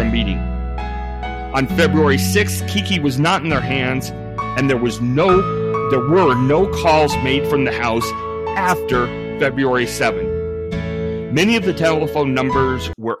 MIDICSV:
0, 0, Header, 1, 4, 480
1, 0, Start_track
1, 0, Tempo, 902256
1, 903, Time_signature, 4, 2, 24, 8
1, 6880, End_track
2, 0, Start_track
2, 0, Title_t, "Upright piano"
2, 0, Program_c, 0, 0
2, 0, Note_on_c, 0, 76, 80
2, 415, Note_on_c, 0, 80, 74
2, 435, Note_off_c, 0, 76, 0
2, 653, Note_on_c, 0, 78, 77
2, 666, Note_off_c, 0, 80, 0
2, 1598, Note_off_c, 0, 78, 0
2, 2332, Note_on_c, 0, 85, 83
2, 2812, Note_on_c, 0, 87, 94
2, 2833, Note_off_c, 0, 85, 0
2, 3054, Note_on_c, 0, 85, 79
2, 3066, Note_off_c, 0, 87, 0
2, 3302, Note_on_c, 0, 83, 79
2, 3307, Note_off_c, 0, 85, 0
2, 3762, Note_off_c, 0, 83, 0
2, 3777, Note_on_c, 0, 81, 82
2, 4262, Note_on_c, 0, 85, 82
2, 4276, Note_off_c, 0, 81, 0
2, 4504, Note_on_c, 0, 81, 67
2, 4511, Note_off_c, 0, 85, 0
2, 5442, Note_off_c, 0, 81, 0
2, 6647, Note_on_c, 0, 83, 85
2, 6880, Note_off_c, 0, 83, 0
2, 6880, End_track
3, 0, Start_track
3, 0, Title_t, "Twelve-string acoustic guitar"
3, 0, Program_c, 1, 25
3, 0, Note_on_c, 1, 40, 64
3, 0, Note_on_c, 1, 47, 60
3, 0, Note_on_c, 1, 52, 69
3, 0, Note_on_c, 1, 56, 76
3, 0, Note_on_c, 1, 59, 65
3, 0, Note_on_c, 1, 68, 74
3, 409, Note_off_c, 1, 52, 0
3, 414, Note_off_c, 1, 56, 0
3, 416, Note_on_c, 1, 52, 47
3, 417, Note_off_c, 1, 59, 0
3, 419, Note_off_c, 1, 40, 0
3, 419, Note_off_c, 1, 68, 0
3, 421, Note_off_c, 1, 47, 0
3, 421, Note_on_c, 1, 56, 49
3, 423, Note_on_c, 1, 59, 55
3, 426, Note_on_c, 1, 68, 60
3, 653, Note_off_c, 1, 68, 0
3, 656, Note_off_c, 1, 59, 0
3, 660, Note_off_c, 1, 52, 0
3, 660, Note_off_c, 1, 56, 0
3, 660, Note_on_c, 1, 68, 38
3, 662, Note_on_c, 1, 59, 42
3, 666, Note_on_c, 1, 56, 40
3, 670, Note_on_c, 1, 52, 28
3, 897, Note_off_c, 1, 52, 0
3, 899, Note_on_c, 1, 54, 65
3, 900, Note_off_c, 1, 56, 0
3, 902, Note_off_c, 1, 68, 0
3, 902, Note_on_c, 1, 57, 70
3, 903, Note_off_c, 1, 59, 0
3, 905, Note_on_c, 1, 62, 67
3, 906, Note_on_c, 1, 66, 71
3, 1371, Note_off_c, 1, 54, 0
3, 1378, Note_off_c, 1, 57, 0
3, 1378, Note_off_c, 1, 62, 0
3, 1378, Note_on_c, 1, 54, 61
3, 1380, Note_on_c, 1, 57, 63
3, 1382, Note_off_c, 1, 66, 0
3, 1385, Note_on_c, 1, 62, 59
3, 1388, Note_on_c, 1, 66, 55
3, 1851, Note_off_c, 1, 54, 0
3, 1857, Note_off_c, 1, 62, 0
3, 1858, Note_on_c, 1, 54, 68
3, 1860, Note_off_c, 1, 57, 0
3, 1860, Note_off_c, 1, 66, 0
3, 1862, Note_on_c, 1, 57, 76
3, 1863, Note_on_c, 1, 62, 78
3, 1867, Note_on_c, 1, 66, 86
3, 2334, Note_off_c, 1, 54, 0
3, 2341, Note_off_c, 1, 62, 0
3, 2341, Note_on_c, 1, 54, 49
3, 2342, Note_off_c, 1, 57, 0
3, 2343, Note_off_c, 1, 66, 0
3, 2344, Note_on_c, 1, 57, 56
3, 2348, Note_on_c, 1, 62, 62
3, 2350, Note_on_c, 1, 66, 66
3, 2577, Note_off_c, 1, 66, 0
3, 2581, Note_off_c, 1, 62, 0
3, 2583, Note_off_c, 1, 54, 0
3, 2584, Note_on_c, 1, 66, 36
3, 2585, Note_off_c, 1, 57, 0
3, 2587, Note_on_c, 1, 62, 31
3, 2593, Note_on_c, 1, 57, 35
3, 2818, Note_off_c, 1, 57, 0
3, 2820, Note_on_c, 1, 45, 65
3, 2822, Note_on_c, 1, 52, 71
3, 2824, Note_off_c, 1, 62, 0
3, 2824, Note_off_c, 1, 66, 0
3, 2824, Note_on_c, 1, 57, 68
3, 2826, Note_on_c, 1, 61, 69
3, 2828, Note_on_c, 1, 69, 85
3, 3302, Note_off_c, 1, 57, 0
3, 3303, Note_off_c, 1, 45, 0
3, 3303, Note_off_c, 1, 52, 0
3, 3305, Note_on_c, 1, 52, 50
3, 3306, Note_off_c, 1, 61, 0
3, 3307, Note_off_c, 1, 69, 0
3, 3308, Note_on_c, 1, 57, 62
3, 3311, Note_on_c, 1, 61, 53
3, 3314, Note_on_c, 1, 69, 54
3, 3783, Note_off_c, 1, 57, 0
3, 3784, Note_off_c, 1, 52, 0
3, 3785, Note_off_c, 1, 61, 0
3, 3786, Note_on_c, 1, 45, 60
3, 3786, Note_on_c, 1, 52, 65
3, 3787, Note_off_c, 1, 69, 0
3, 3789, Note_on_c, 1, 57, 64
3, 3792, Note_on_c, 1, 61, 81
3, 3794, Note_on_c, 1, 69, 75
3, 4261, Note_off_c, 1, 57, 0
3, 4262, Note_off_c, 1, 52, 0
3, 4264, Note_on_c, 1, 52, 55
3, 4266, Note_off_c, 1, 45, 0
3, 4266, Note_off_c, 1, 61, 0
3, 4267, Note_on_c, 1, 57, 55
3, 4268, Note_off_c, 1, 69, 0
3, 4272, Note_on_c, 1, 61, 57
3, 4274, Note_on_c, 1, 69, 56
3, 4499, Note_off_c, 1, 69, 0
3, 4505, Note_off_c, 1, 52, 0
3, 4506, Note_off_c, 1, 57, 0
3, 4506, Note_off_c, 1, 61, 0
3, 4506, Note_on_c, 1, 69, 36
3, 4512, Note_on_c, 1, 61, 37
3, 4517, Note_on_c, 1, 57, 33
3, 4744, Note_off_c, 1, 61, 0
3, 4745, Note_off_c, 1, 57, 0
3, 4745, Note_off_c, 1, 69, 0
3, 4747, Note_on_c, 1, 45, 71
3, 4750, Note_on_c, 1, 52, 70
3, 4751, Note_on_c, 1, 61, 80
3, 4752, Note_on_c, 1, 57, 74
3, 4753, Note_on_c, 1, 69, 78
3, 5217, Note_off_c, 1, 57, 0
3, 5218, Note_off_c, 1, 52, 0
3, 5220, Note_off_c, 1, 61, 0
3, 5220, Note_on_c, 1, 52, 59
3, 5223, Note_off_c, 1, 69, 0
3, 5224, Note_on_c, 1, 57, 63
3, 5226, Note_off_c, 1, 45, 0
3, 5226, Note_on_c, 1, 61, 62
3, 5230, Note_on_c, 1, 69, 74
3, 5696, Note_off_c, 1, 57, 0
3, 5699, Note_off_c, 1, 52, 0
3, 5699, Note_off_c, 1, 69, 0
3, 5699, Note_on_c, 1, 45, 69
3, 5700, Note_off_c, 1, 61, 0
3, 5701, Note_on_c, 1, 52, 73
3, 5703, Note_on_c, 1, 57, 87
3, 5705, Note_on_c, 1, 69, 83
3, 5706, Note_on_c, 1, 61, 69
3, 6170, Note_off_c, 1, 52, 0
3, 6174, Note_off_c, 1, 57, 0
3, 6176, Note_on_c, 1, 52, 55
3, 6177, Note_off_c, 1, 61, 0
3, 6180, Note_on_c, 1, 57, 58
3, 6181, Note_off_c, 1, 45, 0
3, 6181, Note_off_c, 1, 69, 0
3, 6183, Note_on_c, 1, 61, 68
3, 6188, Note_on_c, 1, 69, 63
3, 6413, Note_off_c, 1, 69, 0
3, 6419, Note_off_c, 1, 61, 0
3, 6420, Note_off_c, 1, 52, 0
3, 6420, Note_on_c, 1, 69, 49
3, 6422, Note_off_c, 1, 57, 0
3, 6426, Note_on_c, 1, 61, 40
3, 6430, Note_on_c, 1, 57, 30
3, 6656, Note_on_c, 1, 40, 57
3, 6659, Note_on_c, 1, 47, 65
3, 6660, Note_off_c, 1, 57, 0
3, 6660, Note_on_c, 1, 52, 69
3, 6661, Note_off_c, 1, 61, 0
3, 6661, Note_off_c, 1, 69, 0
3, 6662, Note_on_c, 1, 56, 71
3, 6663, Note_on_c, 1, 59, 78
3, 6664, Note_on_c, 1, 68, 66
3, 6880, Note_off_c, 1, 40, 0
3, 6880, Note_off_c, 1, 47, 0
3, 6880, Note_off_c, 1, 52, 0
3, 6880, Note_off_c, 1, 56, 0
3, 6880, Note_off_c, 1, 59, 0
3, 6880, Note_off_c, 1, 68, 0
3, 6880, End_track
4, 0, Start_track
4, 0, Title_t, "Upright bass"
4, 0, Program_c, 2, 32
4, 0, Note_on_c, 2, 35, 75
4, 881, Note_off_c, 2, 35, 0
4, 901, Note_on_c, 2, 42, 85
4, 1624, Note_off_c, 2, 42, 0
4, 1624, Note_on_c, 2, 33, 90
4, 1852, Note_off_c, 2, 33, 0
4, 1863, Note_on_c, 2, 33, 86
4, 2803, Note_off_c, 2, 33, 0
4, 2822, Note_on_c, 2, 33, 85
4, 3543, Note_off_c, 2, 33, 0
4, 3543, Note_on_c, 2, 40, 86
4, 3772, Note_off_c, 2, 40, 0
4, 3786, Note_on_c, 2, 40, 80
4, 4724, Note_off_c, 2, 40, 0
4, 4741, Note_on_c, 2, 33, 77
4, 5465, Note_off_c, 2, 33, 0
4, 5465, Note_on_c, 2, 40, 84
4, 5693, Note_off_c, 2, 40, 0
4, 5703, Note_on_c, 2, 40, 83
4, 6641, Note_off_c, 2, 40, 0
4, 6662, Note_on_c, 2, 28, 88
4, 6880, Note_off_c, 2, 28, 0
4, 6880, End_track
0, 0, End_of_file